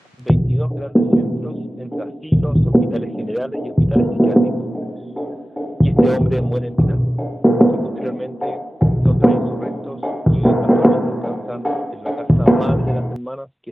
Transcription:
0, 0, Header, 1, 2, 480
1, 0, Start_track
1, 0, Tempo, 810811
1, 179, Time_signature, 4, 2, 24, 8
1, 7792, End_track
2, 0, Start_track
2, 0, Title_t, "Drums"
2, 175, Note_on_c, 9, 36, 91
2, 175, Note_on_c, 9, 42, 74
2, 234, Note_off_c, 9, 36, 0
2, 234, Note_off_c, 9, 42, 0
2, 416, Note_on_c, 9, 42, 56
2, 475, Note_off_c, 9, 42, 0
2, 564, Note_on_c, 9, 38, 46
2, 623, Note_off_c, 9, 38, 0
2, 658, Note_on_c, 9, 42, 72
2, 668, Note_on_c, 9, 38, 100
2, 717, Note_off_c, 9, 42, 0
2, 727, Note_off_c, 9, 38, 0
2, 894, Note_on_c, 9, 42, 54
2, 953, Note_off_c, 9, 42, 0
2, 1134, Note_on_c, 9, 42, 73
2, 1193, Note_off_c, 9, 42, 0
2, 1373, Note_on_c, 9, 36, 77
2, 1374, Note_on_c, 9, 42, 52
2, 1433, Note_off_c, 9, 36, 0
2, 1434, Note_off_c, 9, 42, 0
2, 1512, Note_on_c, 9, 36, 78
2, 1571, Note_off_c, 9, 36, 0
2, 1613, Note_on_c, 9, 42, 80
2, 1625, Note_on_c, 9, 38, 94
2, 1672, Note_off_c, 9, 42, 0
2, 1685, Note_off_c, 9, 38, 0
2, 1861, Note_on_c, 9, 42, 60
2, 1920, Note_off_c, 9, 42, 0
2, 2096, Note_on_c, 9, 42, 72
2, 2156, Note_off_c, 9, 42, 0
2, 2235, Note_on_c, 9, 36, 85
2, 2295, Note_off_c, 9, 36, 0
2, 2330, Note_on_c, 9, 42, 54
2, 2341, Note_on_c, 9, 38, 42
2, 2390, Note_off_c, 9, 42, 0
2, 2400, Note_off_c, 9, 38, 0
2, 2484, Note_on_c, 9, 38, 41
2, 2543, Note_off_c, 9, 38, 0
2, 2575, Note_on_c, 9, 42, 69
2, 2581, Note_on_c, 9, 38, 87
2, 2635, Note_off_c, 9, 42, 0
2, 2640, Note_off_c, 9, 38, 0
2, 2811, Note_on_c, 9, 42, 61
2, 2870, Note_off_c, 9, 42, 0
2, 3056, Note_on_c, 9, 42, 77
2, 3115, Note_off_c, 9, 42, 0
2, 3291, Note_on_c, 9, 42, 63
2, 3350, Note_off_c, 9, 42, 0
2, 3436, Note_on_c, 9, 36, 82
2, 3495, Note_off_c, 9, 36, 0
2, 3529, Note_on_c, 9, 42, 67
2, 3543, Note_on_c, 9, 38, 99
2, 3588, Note_off_c, 9, 42, 0
2, 3602, Note_off_c, 9, 38, 0
2, 3676, Note_on_c, 9, 36, 90
2, 3735, Note_off_c, 9, 36, 0
2, 3778, Note_on_c, 9, 42, 61
2, 3837, Note_off_c, 9, 42, 0
2, 4016, Note_on_c, 9, 36, 94
2, 4017, Note_on_c, 9, 42, 86
2, 4075, Note_off_c, 9, 36, 0
2, 4077, Note_off_c, 9, 42, 0
2, 4252, Note_on_c, 9, 42, 58
2, 4312, Note_off_c, 9, 42, 0
2, 4406, Note_on_c, 9, 38, 40
2, 4465, Note_off_c, 9, 38, 0
2, 4496, Note_on_c, 9, 42, 72
2, 4503, Note_on_c, 9, 38, 97
2, 4555, Note_off_c, 9, 42, 0
2, 4562, Note_off_c, 9, 38, 0
2, 4732, Note_on_c, 9, 42, 55
2, 4791, Note_off_c, 9, 42, 0
2, 4980, Note_on_c, 9, 42, 77
2, 5040, Note_off_c, 9, 42, 0
2, 5214, Note_on_c, 9, 42, 66
2, 5220, Note_on_c, 9, 36, 87
2, 5274, Note_off_c, 9, 42, 0
2, 5279, Note_off_c, 9, 36, 0
2, 5360, Note_on_c, 9, 36, 83
2, 5420, Note_off_c, 9, 36, 0
2, 5458, Note_on_c, 9, 42, 69
2, 5469, Note_on_c, 9, 38, 94
2, 5517, Note_off_c, 9, 42, 0
2, 5528, Note_off_c, 9, 38, 0
2, 5699, Note_on_c, 9, 42, 64
2, 5758, Note_off_c, 9, 42, 0
2, 5937, Note_on_c, 9, 42, 82
2, 5996, Note_off_c, 9, 42, 0
2, 6076, Note_on_c, 9, 36, 80
2, 6135, Note_off_c, 9, 36, 0
2, 6176, Note_on_c, 9, 42, 55
2, 6186, Note_on_c, 9, 38, 39
2, 6235, Note_off_c, 9, 42, 0
2, 6245, Note_off_c, 9, 38, 0
2, 6327, Note_on_c, 9, 38, 36
2, 6386, Note_off_c, 9, 38, 0
2, 6411, Note_on_c, 9, 42, 76
2, 6421, Note_on_c, 9, 38, 102
2, 6471, Note_off_c, 9, 42, 0
2, 6480, Note_off_c, 9, 38, 0
2, 6651, Note_on_c, 9, 42, 64
2, 6710, Note_off_c, 9, 42, 0
2, 6897, Note_on_c, 9, 42, 81
2, 6956, Note_off_c, 9, 42, 0
2, 7138, Note_on_c, 9, 42, 52
2, 7198, Note_off_c, 9, 42, 0
2, 7280, Note_on_c, 9, 36, 85
2, 7339, Note_off_c, 9, 36, 0
2, 7376, Note_on_c, 9, 42, 83
2, 7385, Note_on_c, 9, 38, 104
2, 7436, Note_off_c, 9, 42, 0
2, 7444, Note_off_c, 9, 38, 0
2, 7512, Note_on_c, 9, 36, 84
2, 7571, Note_off_c, 9, 36, 0
2, 7619, Note_on_c, 9, 42, 62
2, 7678, Note_off_c, 9, 42, 0
2, 7792, End_track
0, 0, End_of_file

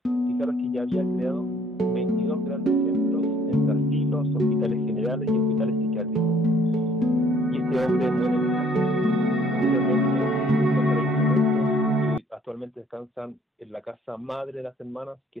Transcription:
0, 0, Header, 1, 3, 480
1, 0, Start_track
1, 0, Key_signature, 2, "minor"
1, 0, Tempo, 580271
1, 45, Time_signature, 6, 3, 24, 8
1, 10073, End_track
2, 0, Start_track
2, 0, Title_t, "Steel tongue drum"
2, 0, Program_c, 0, 114
2, 42, Note_on_c, 0, 59, 75
2, 731, Note_off_c, 0, 59, 0
2, 759, Note_on_c, 0, 54, 78
2, 772, Note_on_c, 0, 66, 63
2, 979, Note_off_c, 0, 54, 0
2, 1009, Note_off_c, 0, 66, 0
2, 1009, Note_on_c, 0, 59, 56
2, 1487, Note_on_c, 0, 54, 83
2, 1487, Note_on_c, 0, 69, 74
2, 1488, Note_off_c, 0, 59, 0
2, 1727, Note_off_c, 0, 69, 0
2, 1727, Note_on_c, 0, 57, 56
2, 2174, Note_off_c, 0, 54, 0
2, 2201, Note_on_c, 0, 61, 84
2, 2205, Note_on_c, 0, 66, 70
2, 2207, Note_off_c, 0, 57, 0
2, 2420, Note_off_c, 0, 61, 0
2, 2439, Note_on_c, 0, 57, 56
2, 2446, Note_off_c, 0, 66, 0
2, 2674, Note_on_c, 0, 69, 54
2, 2683, Note_off_c, 0, 57, 0
2, 2919, Note_on_c, 0, 57, 69
2, 2920, Note_on_c, 0, 50, 74
2, 2921, Note_off_c, 0, 69, 0
2, 3404, Note_off_c, 0, 57, 0
2, 3611, Note_off_c, 0, 50, 0
2, 3639, Note_on_c, 0, 66, 75
2, 3652, Note_on_c, 0, 57, 71
2, 3867, Note_off_c, 0, 57, 0
2, 3881, Note_on_c, 0, 57, 55
2, 3883, Note_off_c, 0, 66, 0
2, 4361, Note_off_c, 0, 57, 0
2, 4363, Note_on_c, 0, 69, 71
2, 4371, Note_on_c, 0, 57, 79
2, 4602, Note_off_c, 0, 57, 0
2, 4606, Note_off_c, 0, 69, 0
2, 4612, Note_on_c, 0, 57, 54
2, 5090, Note_off_c, 0, 57, 0
2, 5090, Note_on_c, 0, 69, 66
2, 5094, Note_on_c, 0, 52, 77
2, 5308, Note_off_c, 0, 52, 0
2, 5329, Note_off_c, 0, 69, 0
2, 5332, Note_on_c, 0, 57, 62
2, 5570, Note_off_c, 0, 57, 0
2, 5574, Note_on_c, 0, 69, 59
2, 5805, Note_on_c, 0, 59, 80
2, 5811, Note_off_c, 0, 69, 0
2, 6493, Note_off_c, 0, 59, 0
2, 6520, Note_on_c, 0, 54, 74
2, 6529, Note_on_c, 0, 66, 65
2, 6740, Note_off_c, 0, 54, 0
2, 6765, Note_on_c, 0, 59, 59
2, 6768, Note_off_c, 0, 66, 0
2, 7243, Note_on_c, 0, 69, 73
2, 7246, Note_off_c, 0, 59, 0
2, 7247, Note_on_c, 0, 54, 80
2, 7475, Note_on_c, 0, 57, 60
2, 7485, Note_off_c, 0, 69, 0
2, 7934, Note_off_c, 0, 54, 0
2, 7956, Note_on_c, 0, 66, 64
2, 7961, Note_off_c, 0, 57, 0
2, 7963, Note_on_c, 0, 61, 81
2, 8181, Note_off_c, 0, 61, 0
2, 8201, Note_off_c, 0, 66, 0
2, 8204, Note_on_c, 0, 57, 56
2, 8445, Note_off_c, 0, 57, 0
2, 8448, Note_on_c, 0, 69, 59
2, 8677, Note_on_c, 0, 50, 79
2, 8684, Note_on_c, 0, 57, 71
2, 8687, Note_off_c, 0, 69, 0
2, 9165, Note_off_c, 0, 57, 0
2, 9368, Note_off_c, 0, 50, 0
2, 9399, Note_on_c, 0, 57, 76
2, 9401, Note_on_c, 0, 66, 72
2, 9618, Note_off_c, 0, 57, 0
2, 9643, Note_off_c, 0, 66, 0
2, 9643, Note_on_c, 0, 57, 58
2, 10073, Note_off_c, 0, 57, 0
2, 10073, End_track
3, 0, Start_track
3, 0, Title_t, "Ambient pad"
3, 0, Program_c, 1, 92
3, 5794, Note_on_c, 1, 50, 66
3, 5795, Note_on_c, 1, 59, 62
3, 5800, Note_on_c, 1, 66, 72
3, 7226, Note_off_c, 1, 50, 0
3, 7227, Note_off_c, 1, 59, 0
3, 7241, Note_on_c, 1, 57, 69
3, 7250, Note_on_c, 1, 49, 72
3, 8674, Note_off_c, 1, 49, 0
3, 8687, Note_on_c, 1, 50, 76
3, 10073, Note_off_c, 1, 50, 0
3, 10073, Note_off_c, 1, 57, 0
3, 10073, Note_off_c, 1, 66, 0
3, 10073, End_track
0, 0, End_of_file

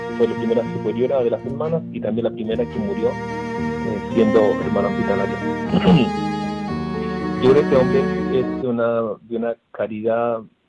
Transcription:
0, 0, Header, 1, 4, 480
1, 0, Start_track
1, 0, Tempo, 1071429
1, 1120, Time_signature, 3, 2, 24, 8
1, 1601, Tempo, 1047120
1, 2561, Tempo, 1015228
1, 3521, Tempo, 972447
1, 3982, End_track
2, 0, Start_track
2, 0, Title_t, "Violin"
2, 0, Program_c, 0, 40
2, 0, Note_on_c, 0, 70, 54
2, 644, Note_off_c, 0, 70, 0
2, 1119, Note_on_c, 0, 70, 64
2, 1845, Note_on_c, 0, 72, 53
2, 1852, Note_off_c, 0, 70, 0
2, 2088, Note_on_c, 0, 70, 60
2, 2094, Note_off_c, 0, 72, 0
2, 2560, Note_off_c, 0, 70, 0
2, 2562, Note_on_c, 0, 68, 79
2, 3042, Note_on_c, 0, 66, 69
2, 3049, Note_off_c, 0, 68, 0
2, 3982, Note_off_c, 0, 66, 0
2, 3982, End_track
3, 0, Start_track
3, 0, Title_t, "Cello"
3, 0, Program_c, 1, 42
3, 0, Note_on_c, 1, 58, 70
3, 627, Note_off_c, 1, 58, 0
3, 1123, Note_on_c, 1, 58, 61
3, 1826, Note_off_c, 1, 58, 0
3, 1844, Note_on_c, 1, 60, 81
3, 2077, Note_on_c, 1, 58, 83
3, 2084, Note_off_c, 1, 60, 0
3, 2558, Note_on_c, 1, 56, 70
3, 2565, Note_off_c, 1, 58, 0
3, 3042, Note_on_c, 1, 54, 94
3, 3049, Note_off_c, 1, 56, 0
3, 3982, Note_off_c, 1, 54, 0
3, 3982, End_track
4, 0, Start_track
4, 0, Title_t, "Grand piano"
4, 0, Program_c, 2, 0
4, 0, Control_c, 2, 64, 127
4, 0, Note_on_c, 2, 46, 40
4, 0, Note_on_c, 2, 53, 35
4, 0, Note_on_c, 2, 58, 33
4, 40, Note_on_c, 2, 65, 33
4, 114, Note_off_c, 2, 58, 0
4, 159, Note_off_c, 2, 46, 0
4, 166, Note_on_c, 2, 46, 38
4, 236, Note_off_c, 2, 65, 0
4, 293, Note_off_c, 2, 53, 0
4, 293, Note_on_c, 2, 53, 34
4, 412, Note_on_c, 2, 58, 30
4, 482, Note_off_c, 2, 53, 0
4, 527, Note_on_c, 2, 65, 27
4, 600, Note_off_c, 2, 58, 0
4, 631, Note_off_c, 2, 46, 0
4, 645, Note_off_c, 2, 65, 0
4, 645, Note_on_c, 2, 46, 40
4, 653, Control_c, 2, 64, 0
4, 726, Control_c, 2, 64, 127
4, 764, Note_on_c, 2, 53, 27
4, 883, Note_on_c, 2, 58, 29
4, 954, Note_off_c, 2, 53, 0
4, 1002, Note_on_c, 2, 65, 31
4, 1073, Note_off_c, 2, 58, 0
4, 1106, Note_off_c, 2, 46, 0
4, 1121, Note_off_c, 2, 65, 0
4, 1125, Note_on_c, 2, 39, 40
4, 1128, Control_c, 2, 64, 0
4, 1201, Control_c, 2, 64, 127
4, 1240, Note_on_c, 2, 55, 34
4, 1363, Note_on_c, 2, 46, 39
4, 1434, Note_off_c, 2, 55, 0
4, 1479, Note_on_c, 2, 63, 33
4, 1555, Note_off_c, 2, 46, 0
4, 1596, Note_off_c, 2, 39, 0
4, 1602, Note_on_c, 2, 39, 49
4, 1673, Note_off_c, 2, 63, 0
4, 1725, Note_on_c, 2, 55, 40
4, 1843, Note_on_c, 2, 46, 37
4, 1916, Note_off_c, 2, 55, 0
4, 1961, Note_on_c, 2, 63, 39
4, 2034, Note_off_c, 2, 46, 0
4, 2074, Note_off_c, 2, 39, 0
4, 2081, Note_on_c, 2, 39, 50
4, 2154, Note_off_c, 2, 63, 0
4, 2203, Note_on_c, 2, 55, 43
4, 2325, Note_on_c, 2, 46, 40
4, 2395, Note_off_c, 2, 55, 0
4, 2444, Note_on_c, 2, 63, 50
4, 2515, Note_off_c, 2, 46, 0
4, 2546, Note_off_c, 2, 39, 0
4, 2560, Note_on_c, 2, 39, 50
4, 2562, Note_off_c, 2, 63, 0
4, 2571, Control_c, 2, 64, 0
4, 2659, Control_c, 2, 64, 127
4, 2680, Note_on_c, 2, 57, 46
4, 2798, Note_on_c, 2, 51, 43
4, 2874, Note_off_c, 2, 57, 0
4, 2923, Note_on_c, 2, 63, 46
4, 2994, Note_off_c, 2, 51, 0
4, 3036, Note_off_c, 2, 39, 0
4, 3043, Note_on_c, 2, 39, 61
4, 3116, Note_off_c, 2, 63, 0
4, 3163, Note_on_c, 2, 57, 56
4, 3289, Note_on_c, 2, 51, 48
4, 3356, Note_off_c, 2, 57, 0
4, 3412, Note_on_c, 2, 63, 55
4, 3477, Note_off_c, 2, 51, 0
4, 3522, Note_off_c, 2, 39, 0
4, 3529, Note_on_c, 2, 39, 57
4, 3598, Note_off_c, 2, 63, 0
4, 3645, Note_on_c, 2, 57, 53
4, 3761, Note_on_c, 2, 51, 49
4, 3834, Note_off_c, 2, 57, 0
4, 3880, Note_on_c, 2, 63, 55
4, 3953, Note_off_c, 2, 51, 0
4, 3982, Note_off_c, 2, 39, 0
4, 3982, Note_off_c, 2, 63, 0
4, 3982, End_track
0, 0, End_of_file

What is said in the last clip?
fue la primera superiora de las hermanas y también la primera que murió eh, siendo hermana hospitalaria. Yo creo que este hombre es, es de, una, de una caridad